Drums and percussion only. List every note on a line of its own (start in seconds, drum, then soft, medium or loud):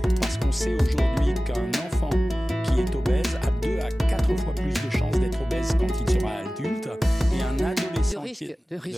0.04 kick loud
0.04 closed hi-hat soft
0.10 closed hi-hat medium
0.16 closed hi-hat medium
0.22 finger snap medium
0.22 snare loud
0.22 closed hi-hat medium
0.42 kick medium
0.42 closed hi-hat medium
0.61 closed hi-hat medium
0.79 kick loud
0.79 closed hi-hat medium
0.79 open hi-hat medium
0.86 closed hi-hat medium
0.92 closed hi-hat medium
0.98 kick loud
0.98 closed hi-hat medium
1.17 kick loud
1.17 closed hi-hat medium
1.36 closed hi-hat medium
1.55 closed hi-hat medium
1.73 finger snap medium
1.73 snare loud
1.73 closed hi-hat medium
1.92 kick medium
1.92 closed hi-hat medium
2.11 kick medium
2.11 closed hi-hat medium
2.31 closed hi-hat medium
2.49 closed hi-hat medium
2.68 kick loud
2.68 closed hi-hat medium
2.87 closed hi-hat medium
3.06 kick loud
3.06 closed hi-hat medium
3.24 finger snap medium
3.24 snare loud
3.24 closed hi-hat medium
3.43 kick medium
3.43 closed hi-hat medium
3.63 closed hi-hat medium
3.81 closed hi-hat medium
3.91 closed hi-hat medium
4.00 kick loud
4.00 closed hi-hat medium
4.19 kick loud
4.19 closed hi-hat medium
4.38 closed hi-hat medium
4.57 closed hi-hat medium
4.75 finger snap medium
4.75 snare loud
4.75 closed hi-hat medium
4.94 kick medium
4.94 closed hi-hat medium
5.13 kick medium
5.13 closed hi-hat medium
5.32 closed hi-hat medium
5.51 closed hi-hat medium
5.70 kick loud
5.70 closed hi-hat medium
5.89 closed hi-hat medium
5.98 closed hi-hat medium
6.08 kick loud
6.08 closed hi-hat soft
6.14 closed hi-hat medium
6.20 closed hi-hat medium
7.02 kick loud
7.02 closed hi-hat medium
7.02 crash loud
7.21 kick loud
7.21 closed hi-hat medium
7.40 closed hi-hat medium
7.59 closed hi-hat medium
7.77 finger snap medium
7.77 snare loud
7.77 closed hi-hat medium
7.96 kick medium
7.96 closed hi-hat medium